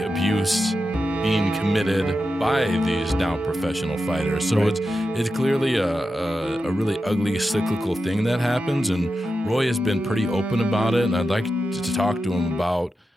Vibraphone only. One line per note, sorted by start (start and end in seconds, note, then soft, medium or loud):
0.07 0.21 B3 medium
0.29 0.42 A4 medium
0.51 0.64 A3 medium
0.71 0.85 A4 medium
0.94 1.07 C#4 medium
1.16 1.29 A4 medium
1.37 1.51 C#4 medium
1.59 1.72 A4 medium
1.80 1.94 C#4 medium
2.02 2.15 A4 medium
2.23 2.37 C#4 medium
2.44 2.58 A4 medium
2.66 2.80 A3 medium
2.88 3.01 A4 medium
3.10 3.23 C#4 medium
3.31 3.45 A4 medium
3.52 3.66 C#4 medium
3.74 3.88 A4 medium
3.96 4.10 C#4 medium
4.19 4.33 A4 medium
4.41 4.55 C#4 medium
4.63 4.77 A4 medium
4.86 5.00 A3 medium
5.08 5.22 A4 medium
5.30 5.44 A3 medium
5.52 5.66 E4 medium
5.74 5.88 C#4 medium
5.96 6.10 A4 medium
6.17 6.31 C#4 medium
6.40 6.54 E4 medium
6.62 6.76 C#4 medium
6.84 6.98 A4 medium
7.05 7.19 A3 medium
7.27 7.41 A4 medium
7.49 7.63 A3 medium
7.70 7.84 E4 medium
7.92 8.06 C#4 medium
8.14 8.28 A4 medium
8.37 8.50 C#4 medium
8.59 8.72 E4 medium
8.80 8.94 C#4 medium
9.02 9.15 A4 medium
9.24 9.37 A3 medium
9.45 9.59 A4 medium
9.67 9.80 B3 medium
9.88 10.02 F#4 medium
10.09 10.23 B3 medium
10.32 10.45 G4 medium
10.54 10.67 B3 medium
10.75 10.89 E4 medium
10.96 11.10 B3 medium
11.18 11.32 G4 medium
11.40 11.54 B3 medium
11.62 11.76 G4 medium
11.84 11.98 B3 medium
12.07 12.20 F#4 medium
12.28 12.42 B3 medium
12.50 12.62 G4 medium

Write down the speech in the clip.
abuse being committed by these now professional fighters. So Right. it's it's clearly a, a a really ugly cyclical thing that happens, and Roy has been pretty open about it. And I'd like to, to talk to him about